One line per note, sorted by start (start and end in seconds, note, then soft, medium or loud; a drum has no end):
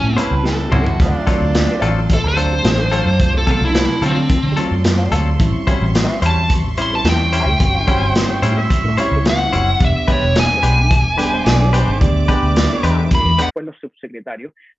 0.00 0.15 A2 medium
0.00 0.18 C#4 medium
0.00 0.96 E5 medium
0.00 0.96 G5 medium
0.00 0.98 A5 medium
0.17 0.93 G3 medium
0.17 0.34 G3 medium
0.17 0.93 C4 medium
0.17 0.93 C#4 medium
0.17 0.34 C#4 medium
0.17 0.34 E4 medium
0.17 0.93 E4 medium
0.17 0.25 E4 medium
0.17 0.27 G4 medium
0.17 0.45 B4 medium
0.17 0.34 C5 medium
0.17 closed hi-hat medium
0.31 0.67 C#2 medium
0.46 0.72 A4 medium
0.46 snare medium
0.72 0.96 C#2 medium
0.72 0.90 G3 medium
0.72 0.89 C#4 medium
0.72 0.89 E4 medium
0.72 1.00 F#4 medium
0.72 0.89 C5 medium
0.72 mid tom medium
0.86 floor tom medium
0.99 1.12 D2 medium
0.99 1.25 F#3 medium
0.99 1.07 G3 medium
0.99 1.25 A3 medium
0.99 1.07 B3 medium
0.99 1.25 C4 medium
0.99 1.94 D4 loud
0.99 1.25 F4 medium
0.99 5.36 D5 medium
0.99 5.36 A5 medium
0.99 9.76 C6 medium
0.99 kick loud
0.99 closed hi-hat medium
1.27 2.28 F#3 medium
1.27 1.45 F#3 medium
1.27 2.28 A3 medium
1.27 1.44 C4 medium
1.27 2.29 C4 medium
1.27 1.44 F4 medium
1.27 2.29 F4 medium
1.27 1.44 A4 medium
1.27 muted fingered electric bass stroke soft
1.27 kick medium
1.27 closed hi-hat medium
1.41 1.65 D2 medium
1.55 snare loud
1.55 closed hi-hat medium
1.82 2.24 A1 medium
1.82 2.00 F#3 medium
1.82 1.99 C4 medium
1.82 1.99 F4 medium
1.82 1.99 A4 medium
1.82 closed hi-hat medium
2.10 kick medium
2.10 closed hi-hat medium
2.14 2.26 A4 medium
2.24 2.60 D2 medium
2.28 3.33 C5 medium
2.37 3.13 F#3 medium
2.37 2.54 F#3 medium
2.37 3.13 A3 medium
2.37 2.54 C4 medium
2.37 3.13 C4 medium
2.37 3.13 D4 medium
2.37 2.54 F4 medium
2.37 2.54 A4 medium
2.37 closed hi-hat medium
2.65 3.01 A1 medium
2.65 snare loud
2.65 closed hi-hat medium
2.92 3.09 F#3 medium
2.92 3.09 C4 medium
2.92 3.09 F4 medium
2.92 3.09 A4 medium
2.92 closed hi-hat medium
3.06 3.18 F#2 medium
3.19 3.44 C2 medium
3.19 3.45 F#3 medium
3.19 3.45 A3 medium
3.19 3.45 C4 medium
3.19 3.45 F4 medium
3.19 kick medium
3.19 closed hi-hat medium
3.38 3.49 A4 medium
3.46 4.49 F3 medium
3.46 4.48 F#3 medium
3.46 3.65 F#3 soft
3.46 4.48 A3 medium
3.46 4.48 C4 medium
3.46 3.64 C4 medium
3.46 3.64 F4 medium
3.46 3.64 A4 medium
3.46 kick medium
3.46 closed hi-hat medium
3.51 3.63 A4 medium
3.61 3.85 C2 medium
3.65 4.03 E4 medium
3.75 snare loud
3.75 closed hi-hat medium
4.02 4.26 D3 medium
4.02 4.20 F#3 medium
4.02 4.20 C4 medium
4.02 4.19 F4 medium
4.02 4.19 A4 medium
4.02 closed hi-hat medium
4.06 4.58 C4 medium
4.30 kick medium
4.30 closed hi-hat medium
4.43 4.55 D3 medium
4.57 5.33 F#3 medium
4.57 4.75 F#3 medium
4.57 5.33 A3 medium
4.57 4.74 C4 medium
4.57 5.33 C4 medium
4.57 4.74 F4 medium
4.57 5.34 F4 medium
4.57 4.74 A4 medium
4.57 closed hi-hat medium
4.71 5.07 F#2 medium
4.84 snare loud
4.84 closed hi-hat medium
5.12 5.36 D2 medium
5.12 5.30 F#3 medium
5.12 5.29 C4 medium
5.12 5.29 F4 medium
5.12 5.29 A4 medium
5.12 closed hi-hat medium
5.39 5.52 A1 medium
5.39 5.65 G3 medium
5.39 5.65 C4 medium
5.39 5.65 C#4 medium
5.39 5.65 E4 medium
5.39 13.51 E5 medium
5.39 9.76 C#6 medium
5.39 kick loud
5.39 closed hi-hat medium
5.67 6.68 G3 medium
5.67 5.85 G3 medium
5.67 6.69 C4 medium
5.67 6.69 C#4 medium
5.67 5.85 C#4 medium
5.67 5.84 E4 medium
5.67 6.69 F#4 medium
5.67 5.84 C5 medium
5.67 muted fingered electric bass stroke soft
5.67 kick medium
5.67 closed hi-hat medium
5.81 6.05 A1 medium
5.95 snare loud
5.95 closed hi-hat medium
6.22 6.64 E2 medium
6.22 6.40 G3 medium
6.22 6.40 C#4 medium
6.22 6.40 E4 medium
6.22 6.39 C5 medium
6.22 closed hi-hat medium
6.26 6.51 A5 medium
6.50 kick medium
6.50 closed hi-hat medium
6.64 7.00 A1 medium
6.77 7.53 G3 medium
6.77 6.95 G3 soft
6.77 7.53 C4 medium
6.77 7.53 C#4 medium
6.77 6.95 C#4 medium
6.77 7.54 E4 medium
6.77 6.95 E4 medium
6.77 6.94 C5 medium
6.77 closed hi-hat medium
6.82 6.93 C6 medium
6.95 7.06 A5 medium
7.04 7.41 E2 medium
7.04 snare loud
7.04 closed hi-hat medium
7.09 8.14 G5 medium
7.33 7.50 G3 medium
7.33 7.50 C#4 medium
7.33 7.50 E4 medium
7.33 7.49 C5 medium
7.33 closed hi-hat medium
7.46 7.58 C#2 medium
7.60 7.84 G1 medium
7.60 7.85 G3 medium
7.60 7.85 C4 medium
7.60 7.86 C#4 medium
7.60 7.86 F#4 medium
7.60 kick loud
7.60 closed hi-hat medium
7.87 8.88 G3 medium
7.87 8.05 G3 medium
7.87 8.89 C4 medium
7.87 8.89 C#4 medium
7.87 8.05 C#4 medium
7.87 8.05 E4 medium
7.87 8.89 F#4 medium
7.87 8.04 C5 medium
7.87 8.15 C5 medium
7.87 kick medium
7.87 closed hi-hat medium
8.01 8.26 G1 medium
8.15 8.32 C5 medium
8.15 snare loud
8.15 closed hi-hat medium
8.30 8.59 G5 medium
8.42 8.67 A2 medium
8.42 8.60 G3 medium
8.42 8.60 C#4 medium
8.42 8.60 E4 medium
8.42 8.59 C5 medium
8.42 closed hi-hat medium
8.58 9.00 E5 medium
8.70 kick medium
8.70 closed hi-hat medium
8.84 8.96 A2 medium
8.97 9.73 G3 medium
8.97 9.15 G3 medium
8.97 9.73 C4 medium
8.97 9.74 C#4 medium
8.97 9.15 C#4 medium
8.97 9.74 E4 medium
8.97 9.15 E4 medium
8.97 9.14 C5 medium
8.97 9.25 C#5 medium
8.97 closed hi-hat medium
9.11 9.48 C#2 medium
9.25 snare loud
9.25 closed hi-hat medium
9.30 9.81 F#5 medium
9.53 9.77 F#1 medium
9.53 9.70 G3 medium
9.53 9.70 C#4 medium
9.53 9.70 E4 medium
9.53 9.69 C5 medium
9.53 closed hi-hat medium
9.80 9.93 E1 medium
9.80 10.05 G#3 medium
9.80 10.05 B3 medium
9.80 10.06 D4 medium
9.80 10.06 G4 medium
9.80 13.51 D6 medium
9.80 kick loud
9.80 closed hi-hat medium
9.85 10.09 E5 medium
10.08 11.09 G3 medium
10.08 11.09 G#3 medium
10.08 10.25 G#3 soft
10.08 11.09 B3 medium
10.08 11.09 D4 medium
10.08 10.25 D4 medium
10.08 10.25 G4 medium
10.08 10.25 B4 medium
10.08 muted fingered electric bass stroke soft
10.08 kick medium
10.08 closed hi-hat medium
10.12 10.37 C#5 medium
10.22 10.46 E1 medium
10.36 11.99 G#5 loud
10.36 snare loud
10.36 closed hi-hat medium
10.63 11.05 B1 medium
10.63 10.80 G#3 medium
10.63 10.80 D4 medium
10.63 10.80 G4 medium
10.63 10.80 B4 medium
10.63 closed hi-hat medium
10.91 kick medium
10.91 closed hi-hat medium
11.05 11.41 E1 medium
11.18 11.94 G3 loud
11.18 11.94 G#3 medium
11.18 11.35 G#3 medium
11.18 11.94 B3 medium
11.18 11.94 D4 medium
11.18 11.35 D4 medium
11.18 11.35 G4 medium
11.18 11.32 G4 medium
11.18 11.35 B4 medium
11.18 closed hi-hat medium
11.34 11.48 C5 medium
11.46 11.82 B1 medium
11.46 11.73 D5 medium
11.46 snare loud
11.46 closed hi-hat medium
11.73 11.91 G#3 medium
11.73 11.90 D4 medium
11.73 11.90 G4 medium
11.73 11.90 B4 medium
11.73 12.00 C5 medium
11.73 closed hi-hat medium
11.88 11.99 G#1 medium
12.01 12.25 D2 medium
12.01 12.26 G#3 medium
12.01 12.26 B3 medium
12.01 12.26 D4 medium
12.01 12.26 G4 medium
12.01 12.27 D5 medium
12.01 kick medium
12.01 closed hi-hat medium
12.28 13.29 G#3 medium
12.28 12.46 G#3 medium
12.28 13.29 B3 medium
12.28 13.29 D4 medium
12.28 12.45 D4 medium
12.28 13.29 G4 medium
12.28 12.45 G4 medium
12.28 12.45 B4 medium
12.28 12.96 D5 medium
12.28 kick medium
12.28 closed hi-hat medium
12.43 12.67 D2 medium
12.56 snare loud
12.56 closed hi-hat medium
12.83 13.07 E2 medium
12.83 13.01 G#3 medium
12.83 13.00 D4 medium
12.83 13.00 G4 medium
12.83 13.00 B4 medium
12.83 closed hi-hat medium
13.11 13.39 B5 medium
13.11 kick medium
13.11 closed hi-hat medium
13.25 13.37 E2 medium
13.38 13.51 G#3 medium
13.38 13.51 B3 medium
13.38 13.51 D4 medium
13.38 13.51 G4 medium
13.38 13.51 B4 medium
13.38 closed hi-hat medium
13.42 13.51 F#5 medium